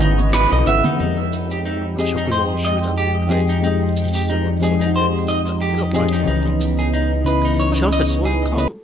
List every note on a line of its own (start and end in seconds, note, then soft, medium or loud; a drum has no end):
0.00 0.47 G#1 medium
0.00 0.65 C#3 loud
0.00 0.96 C#3 medium
0.00 0.96 E3 medium
0.00 1.01 E3 medium
0.00 0.96 B3 medium
0.00 0.66 C#4 medium
0.00 0.17 D#4 medium
0.00 0.67 E4 medium
0.00 0.68 B4 medium
0.00 0.96 D#5 medium
0.00 1.02 D#5 loud
0.00 low conga medium
0.00 shaker medium
0.19 muted conga soft
0.19 shaker soft
0.33 0.51 B4 loud
0.33 snare loud
0.33 high conga medium
0.33 shaker soft
0.52 0.64 B1 loud
0.52 0.66 D#5 medium
0.52 shaker soft
0.65 0.82 G#1 medium
0.65 0.96 C#3 medium
0.65 0.96 C#4 medium
0.65 0.96 E4 medium
0.65 0.97 B4 medium
0.65 0.84 E5 loud
0.65 0.97 F#5 medium
0.65 muted conga soft
0.65 shaker medium
0.84 0.99 D#4 medium
0.84 muted conga medium
0.84 high conga loud
0.84 low conga medium
0.84 shaker soft
0.96 6.24 F2 medium
0.96 1.93 F3 medium
0.96 6.23 F3 medium
0.96 6.23 G#3 medium
0.96 1.94 C4 medium
0.96 8.68 D#4 medium
0.96 1.17 D#4 medium
0.96 1.95 G4 medium
0.96 6.23 G5 medium
0.96 shaker soft
1.01 1.96 G#3 medium
1.01 1.97 D#5 medium
1.33 shaker medium
1.51 1.59 G4 medium
1.51 shaker soft
1.66 1.83 D#4 medium
1.66 shaker soft
1.97 2.18 F3 medium
1.97 2.18 C4 medium
1.97 2.19 G4 medium
1.97 2.16 G#4 medium
1.97 2.19 G#4 medium
1.97 2.20 D#5 medium
1.97 shaker medium
2.17 2.25 D#4 medium
2.17 shaker soft
2.32 2.42 C5 medium
2.32 shaker soft
2.65 2.75 D#5 medium
2.65 shaker medium
2.83 shaker soft
2.98 3.15 G4 medium
2.98 shaker soft
3.29 3.59 F3 medium
3.29 3.60 C4 medium
3.29 3.60 G4 medium
3.29 3.47 G#4 medium
3.29 3.60 G#4 medium
3.29 3.61 D#5 medium
3.29 shaker medium
3.49 3.57 D#4 medium
3.49 shaker soft
3.60 4.57 F3 medium
3.60 4.58 C4 medium
3.60 3.80 D#4 medium
3.60 4.59 G5 medium
3.60 shaker soft
3.65 4.60 G#3 medium
3.65 4.61 D#5 medium
3.97 shaker medium
4.15 4.23 G4 medium
4.15 shaker soft
4.30 4.47 D#4 medium
4.30 shaker soft
4.60 4.81 F3 medium
4.60 4.82 C4 medium
4.60 4.82 G4 medium
4.60 4.80 G#4 medium
4.60 4.83 G#4 medium
4.60 4.83 D#5 medium
4.60 shaker medium
4.81 4.89 D#4 medium
4.81 shaker soft
4.96 5.05 C5 medium
4.96 shaker soft
5.28 5.38 D#5 medium
5.28 shaker medium
5.47 shaker soft
5.62 5.79 G4 medium
5.62 shaker soft
5.93 6.23 F3 medium
5.93 6.23 C4 medium
5.93 6.24 G4 medium
5.93 6.11 G#4 medium
5.93 6.24 G#4 medium
5.93 6.25 D#5 loud
5.93 shaker medium
6.13 6.21 D#4 medium
6.13 shaker soft
6.24 8.68 C#2 medium
6.24 7.21 C#3 medium
6.24 8.68 C#3 medium
6.24 8.68 E3 medium
6.24 7.23 E3 medium
6.24 8.68 B3 medium
6.24 7.22 C#4 medium
6.24 6.44 D#4 medium
6.28 7.24 B4 medium
6.28 7.25 D#5 medium
6.28 shaker soft
6.61 shaker medium
6.79 6.87 G#4 medium
6.79 shaker soft
6.94 7.11 D#4 medium
6.94 shaker soft
7.25 7.45 C#3 medium
7.25 7.46 C#4 medium
7.25 7.46 E4 medium
7.25 7.44 B4 medium
7.25 7.47 B4 medium
7.25 7.47 D#5 medium
7.25 shaker medium
7.45 7.53 D#4 medium
7.45 shaker soft
7.60 7.69 C#5 medium
7.60 shaker soft
7.92 8.02 D#5 medium
7.92 shaker medium
8.11 shaker soft
8.25 8.43 G#4 medium
8.25 shaker soft
8.57 8.68 C#3 medium
8.57 8.68 C#4 medium
8.57 8.68 E4 medium
8.57 8.68 B4 medium
8.57 8.68 D#5 loud
8.57 shaker medium